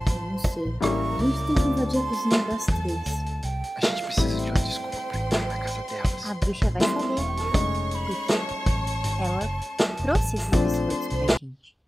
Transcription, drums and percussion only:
0.07 kick, closed hi-hat
0.44 kick, closed hi-hat
0.82 cross-stick, closed hi-hat
1.03 cross-stick
1.19 open hi-hat
1.57 kick, closed hi-hat
1.77 closed hi-hat
1.93 closed hi-hat
2.13 closed hi-hat
2.30 snare, closed hi-hat
2.50 closed hi-hat
2.68 kick, closed hi-hat
2.88 closed hi-hat
3.06 closed hi-hat
3.26 closed hi-hat
3.42 closed hi-hat
3.64 closed hi-hat
3.82 snare, closed hi-hat
4.00 snare, closed hi-hat
4.18 kick, closed hi-hat
4.39 closed hi-hat
4.56 kick, closed hi-hat
4.76 closed hi-hat
4.92 closed hi-hat
5.13 closed hi-hat
5.31 snare, closed hi-hat
5.50 closed hi-hat
5.67 closed hi-hat
5.88 closed hi-hat
6.05 kick, closed hi-hat
6.26 closed hi-hat
6.41 kick, closed hi-hat
6.62 kick, closed hi-hat
6.80 snare, closed hi-hat
6.99 snare, closed hi-hat
7.17 closed hi-hat
7.37 snare, closed hi-hat
7.54 kick, closed hi-hat
7.74 closed hi-hat
7.91 closed hi-hat
8.11 closed hi-hat
8.28 snare, closed hi-hat
8.49 closed hi-hat
8.66 kick, closed hi-hat
8.87 closed hi-hat
9.04 closed hi-hat
9.24 closed hi-hat
9.41 closed hi-hat
9.61 closed hi-hat
9.78 snare, closed hi-hat
9.97 closed hi-hat
10.15 kick, closed hi-hat
10.36 snare, closed hi-hat
10.53 kick, closed hi-hat
10.74 closed hi-hat
10.90 closed hi-hat
11.10 closed hi-hat
11.28 snare, closed hi-hat

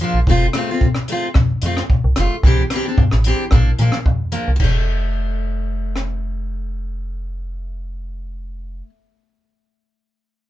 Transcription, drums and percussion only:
0.27 kick
0.53 cross-stick, closed hi-hat
0.81 kick
0.95 cross-stick
1.08 closed hi-hat
1.34 kick, cross-stick
1.62 closed hi-hat
1.77 cross-stick
1.90 kick
2.16 cross-stick, closed hi-hat
2.43 kick
2.70 cross-stick, closed hi-hat
2.98 kick
3.11 cross-stick
3.24 closed hi-hat
3.51 kick, cross-stick
3.78 closed hi-hat
3.92 cross-stick
4.06 kick
4.32 closed hi-hat
4.60 kick, crash
5.96 cross-stick

